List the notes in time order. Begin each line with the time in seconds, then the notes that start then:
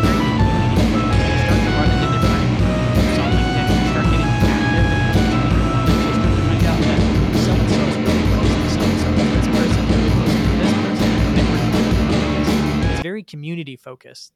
Already playing: E5
0.02 C#2 A2 E3 A3, kick, snare, open hi-hat, tambourine
0.20 A2 E3 A3 B5
0.39 F#1 A2 E3 A3 A5, kick, open hi-hat
0.58 A2 E3 A3
0.75 A1 A2 E3 A3, kick, snare, open hi-hat, tambourine
0.93 A1 A2 E3 A3 E5
1.12 E1 E2 B2 E3 G#5, kick, crash
1.29 E2 B2 E3 G#5
1.49 G#1 E2 B2 E3, kick, snare, open hi-hat, tambourine
1.67 E2 B2 E3 F#5
1.85 C#2 E2 B2 E3, kick, open hi-hat
2.05 E2 B2 E3 E5
2.22 E1 E2 B2 E3, kick, snare, open hi-hat, tambourine
2.39 B1 B2 F#3 B3
2.59 B1 B2 F#3 B3 D#5, kick, open hi-hat
2.77 B2 F#3 B3
2.95 D#2 B2 F#3 B3, kick, snare, open hi-hat, tambourine
3.14 B2 F#3 B3 F#5
3.32 A1 B2 F#3 B3, kick, open hi-hat
3.51 B2 F#3 B3
3.67 B1 B2 F#3 B3, kick, snare, open hi-hat, tambourine
3.84 B1 B2 F#3
3.89 B3 E5
4.04 A1 A2 E3 A3, kick, open hi-hat
4.23 A2 E3 A3 G#5
4.40 C#2 A2 E3 A3, kick, snare, open hi-hat, tambourine
4.59 A2 E3 A3 G#5
4.76 F#1 A2 E3 A3, kick, open hi-hat
4.95 A2 E3 A3
5.13 A1 A2 E3 A3 F#5, kick, snare, open hi-hat, tambourine
5.31 A1 A2 E3 A3 E5
5.51 A1 A2 E3 A3 E5, kick, open hi-hat
5.67 A2 E3 A3
5.86 C#2 A2 E3 A3, kick, snare, open hi-hat, tambourine
6.04 A2 E3 A3
6.23 F#1 A2 E3 A3, kick, open hi-hat
6.42 A2 E3 A3
6.59 A1 A2 E3 A3, kick, snare, tambourine
6.78 D#2 A2 E3 A3, snare
6.96 E1 E2 B2 E3, kick, snare, tambourine, crash
7.14 F#1 F#2 C#3 F#3, kick, tambourine
7.23 tambourine
7.32 E1 E2 B2, snare, tambourine, crash
7.43 tambourine
7.51 G#1 G#2 D#3 G#3, kick, tambourine
7.61 tambourine
7.69 D2 D3 A3 D4, snare, crash
7.79 tambourine
7.87 muted fingered electric bass stroke, muted distorted electric guitar stroke, tambourine
8.05 E1 E2 B2 E3, snare, tambourine, crash
8.15 tambourine
8.24 G#1 G#2 D#3 G#3, kick, tambourine
8.34 tambourine
8.42 E1 E2 B2 E3, kick, snare, crash
8.61 tambourine
8.71 tambourine
8.79 F#1 F#2 C#3 F#3, snare, tambourine, crash
8.89 tambourine
8.98 E1 E2 B2, tambourine
9.08 tambourine
9.16 C#2 C#3 G#3 C#4, snare, crash
9.26 tambourine
9.35 B1 B2 F#3 B3, kick, tambourine
9.53 snare, tambourine, crash
9.63 tambourine
9.70 A1 A2 E3 A3, kick, tambourine
9.81 tambourine
9.89 A1 A2 E3 A3, kick, snare, tambourine, crash
10.07 B1 B2 F#3 B3, kick, tambourine
10.16 tambourine
10.25 A1 A2 E3, snare, tambourine, crash
10.36 tambourine
10.44 C#2 C#3 G#3 C#4, kick, tambourine
10.54 tambourine
10.61 G2 G3 D4 G4, snare, crash
10.73 tambourine
10.80 muted fingered electric bass stroke, muted distorted electric guitar stroke, tambourine
10.98 A1 A2 E3 A3, snare, tambourine, crash
11.08 tambourine
11.17 C#2 C#3 G#3 C#4, kick, tambourine
11.28 tambourine
11.36 A1 A2 E3 A3, kick, snare, tambourine, crash
11.47 tambourine
11.55 tambourine
11.64 tambourine
11.72 B1 B2 F#3 B3, snare, tambourine, crash
11.82 tambourine
11.91 D2 D3 A3 D4, kick, tambourine
12.01 tambourine
12.09 snare, tambourine, crash
12.20 tambourine
12.29 tambourine
12.39 tambourine
12.47 snare, tambourine, crash
12.57 tambourine
12.66 tambourine
12.76 tambourine
12.81 E1 E2 B2 E3 G#5, kick, crash